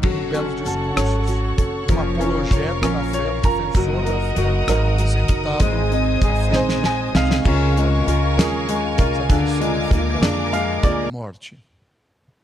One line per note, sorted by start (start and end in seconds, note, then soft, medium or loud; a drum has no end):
0.02 0.62 F#1 medium
0.02 0.34 F#3 medium
0.02 1.86 F#3 medium
0.02 0.34 C#4 medium
0.02 0.34 F#4 medium
0.02 1.87 A4 medium
0.02 0.33 A4 medium
0.02 3.71 C#5 soft
0.02 1.87 F#5 medium
0.02 3.71 C#6 medium
0.02 kick medium
0.02 crash medium
0.34 1.55 C#4 soft
0.34 0.66 C#4 soft
0.34 0.66 F#4 soft
0.34 0.65 A4 soft
0.34 closed hi-hat soft
0.66 0.95 F#1 medium
0.66 0.96 F#3 medium
0.66 0.96 C#4 medium
0.66 0.95 F#4 medium
0.66 1.86 A4 soft
0.66 0.95 A4 medium
0.66 closed hi-hat medium
0.96 1.55 G#1 medium
0.96 1.26 F#3 soft
0.96 1.27 C#4 soft
0.96 1.27 F#4 medium
0.96 1.27 A4 medium
0.96 1.86 C#5 soft
0.96 cross-stick medium
0.96 closed hi-hat medium
1.27 1.58 F#3 medium
1.27 1.59 C#4 medium
1.27 1.58 F#4 medium
1.27 1.56 A4 medium
1.27 closed hi-hat soft
1.58 1.87 F#1 medium
1.58 1.89 C#4 soft
1.58 1.90 F#4 soft
1.58 1.89 A4 medium
1.58 kick medium
1.58 closed hi-hat medium
1.87 2.47 F1 medium
1.87 3.71 F3 medium
1.87 2.20 F3 medium
1.87 2.21 A#3 medium
1.87 2.21 C#4 medium
1.87 2.19 F4 medium
1.87 3.72 A#4 medium
1.87 2.18 A#4 medium
1.87 3.72 F5 medium
1.87 kick medium
1.87 closed hi-hat medium
2.19 2.82 C#4 soft
2.19 2.50 C#4 soft
2.19 2.51 F4 medium
2.19 2.51 A#4 medium
2.19 closed hi-hat soft
2.50 2.80 F1 medium
2.50 2.82 A#3 medium
2.50 2.82 C#4 medium
2.50 2.81 F4 medium
2.50 2.81 A#4 medium
2.50 3.12 C#5 soft
2.50 kick medium
2.50 closed hi-hat medium
2.82 3.40 A#1 medium
2.82 3.14 F3 medium
2.82 3.11 A#3 medium
2.82 3.12 C#4 medium
2.82 3.73 C#4 soft
2.82 3.13 F4 medium
2.82 3.13 A#4 medium
2.82 cross-stick medium
2.82 closed hi-hat medium
3.12 3.44 A#3 medium
3.12 3.44 C#4 medium
3.12 3.44 F4 medium
3.12 3.43 A#4 medium
3.12 3.42 C#5 medium
3.12 closed hi-hat medium
3.43 3.73 F1 medium
3.43 3.75 C#4 soft
3.43 3.76 F4 medium
3.43 3.75 A#4 medium
3.43 3.73 A#5 medium
3.43 kick medium
3.43 closed hi-hat medium
3.73 4.33 F#1 medium
3.73 4.06 F#3 medium
3.73 5.57 F#3 medium
3.73 4.06 D#4 medium
3.73 4.06 F#4 medium
3.73 5.57 A#4 medium
3.73 4.04 A#4 medium
3.73 5.57 D#5 medium
3.73 5.57 F#5 medium
3.73 7.41 D#6 medium
3.73 kick medium
3.73 closed hi-hat medium
4.05 5.26 D#4 soft
4.05 4.35 D#4 soft
4.05 4.37 F#4 soft
4.05 4.36 A#4 medium
4.05 closed hi-hat soft
4.36 4.66 F#1 medium
4.36 4.67 F#3 medium
4.36 4.68 D#4 medium
4.36 5.57 F#4 soft
4.36 4.67 F#4 medium
4.36 4.66 A#4 medium
4.36 closed hi-hat medium
4.67 5.25 G#1 medium
4.67 4.97 F#3 medium
4.67 4.98 D#4 medium
4.67 4.98 F#4 medium
4.67 4.98 A#4 medium
4.67 5.58 A#4 medium
4.67 cross-stick medium
4.67 closed hi-hat medium
4.98 5.29 F#3 medium
4.98 5.29 D#4 medium
4.98 5.29 F#4 medium
4.98 5.27 A#4 medium
4.98 closed hi-hat medium
5.28 5.59 D#4 soft
5.28 5.60 F#4 soft
5.28 5.60 A#4 medium
5.28 kick medium
5.28 closed hi-hat medium
5.59 6.18 G#1 medium
5.59 5.91 G#2 medium
5.59 5.91 D#3 medium
5.59 5.91 G#3 medium
5.59 7.42 G#3 medium
5.59 5.90 C4 medium
5.59 5.90 D#4 medium
5.59 7.43 C5 medium
5.59 5.88 C5 medium
5.59 7.43 D#5 medium
5.59 7.43 G#5 medium
5.59 kick medium
5.59 closed hi-hat medium
5.89 6.19 G#3 soft
5.89 6.20 C4 medium
5.89 6.21 D#4 medium
5.89 7.12 D#4 soft
5.89 6.21 C5 medium
5.89 closed hi-hat soft
6.20 6.51 G#1 medium
6.20 6.51 G#3 medium
6.20 6.51 C4 medium
6.20 6.50 D#4 medium
6.20 6.50 C5 medium
6.20 kick medium
6.20 closed hi-hat medium
6.24 7.43 G#4 soft
6.51 7.11 A#1 medium
6.51 6.84 G#2 medium
6.51 6.83 D#3 medium
6.51 6.80 G#3 medium
6.51 6.81 C4 medium
6.51 6.82 D#4 medium
6.51 6.83 C5 medium
6.51 snare medium
6.56 7.44 C5 medium
6.69 snare medium
6.81 7.13 G#3 medium
6.81 7.14 C4 medium
6.81 7.13 D#4 medium
6.81 7.12 C5 medium
6.81 snare medium
6.86 7.13 G#5 medium
7.13 7.43 C2 medium
7.13 7.43 G#3 soft
7.13 7.45 C4 soft
7.13 7.45 D#4 medium
7.13 7.44 C5 medium
7.13 7.44 F5 medium
7.13 snare medium
7.31 snare medium
7.44 8.03 C#2 medium
7.44 7.75 C#3 medium
7.44 7.76 G#3 medium
7.44 7.76 C#4 medium
7.44 9.27 C#4 medium
7.44 7.76 F4 loud
7.44 9.28 A#4 medium
7.44 7.74 A#4 medium
7.44 11.10 F5 medium
7.44 11.10 G#5 medium
7.44 9.28 C#6 medium
7.44 kick loud
7.44 crash loud
7.76 8.67 G#3 soft
7.76 8.06 C#4 soft
7.76 8.07 F4 medium
7.76 8.06 A#4 medium
7.76 closed hi-hat medium
8.06 8.36 C#2 medium
8.06 8.37 G#3 medium
8.06 8.37 C#4 medium
8.06 8.37 F4 medium
8.06 8.99 F4 soft
8.06 8.36 A#4 medium
8.06 closed hi-hat medium
8.37 8.95 D#2 medium
8.37 8.69 C#3 medium
8.37 8.66 G#3 medium
8.37 8.67 C#4 medium
8.37 8.68 F4 medium
8.37 9.27 G#4 medium
8.37 8.68 A#4 medium
8.37 snare loud
8.37 closed hi-hat medium
8.67 8.98 G#3 medium
8.67 9.28 G#3 medium
8.67 8.99 C#4 medium
8.67 8.98 F4 medium
8.67 8.97 A#4 medium
8.67 closed hi-hat medium
8.98 9.28 C2 medium
8.98 9.30 C#4 soft
8.98 9.29 F4 medium
8.98 9.29 A#4 medium
8.98 kick medium
8.98 closed hi-hat medium
9.29 9.87 D2 medium
9.29 9.60 D3 medium
9.29 11.10 D3 medium
9.29 9.60 A#3 medium
9.29 9.61 D4 medium
9.29 9.60 F4 medium
9.29 9.58 G#4 medium
9.29 11.10 A#4 medium
9.29 11.10 D6 medium
9.29 kick loud
9.29 closed hi-hat medium
9.60 10.51 G#3 medium
9.60 9.91 D4 soft
9.60 9.92 F4 medium
9.60 9.91 G#4 medium
9.60 closed hi-hat medium
9.91 10.20 D2 loud
9.91 10.22 A#3 medium
9.91 10.82 A#3 soft
9.91 10.22 D4 medium
9.91 10.21 F4 medium
9.91 10.21 G#4 medium
9.91 kick loud
9.91 closed hi-hat medium
10.21 10.79 F2 medium
10.21 10.54 D3 medium
10.21 10.51 A#3 medium
10.21 11.10 D4 medium
10.21 10.52 D4 medium
10.21 10.53 F4 medium
10.21 10.53 G#4 medium
10.21 snare loud
10.21 closed hi-hat medium
10.52 11.10 G#3 medium
10.52 10.83 A#3 medium
10.52 10.84 D4 medium
10.52 10.84 F4 medium
10.52 10.83 G#4 medium
10.52 10.81 F5 medium
10.52 closed hi-hat medium
10.83 11.10 D2 medium
10.83 11.10 A#3 medium
10.83 11.10 D4 medium
10.83 11.10 F4 medium
10.83 11.10 G#4 medium
10.83 11.10 D5 medium
10.83 kick medium
10.83 closed hi-hat medium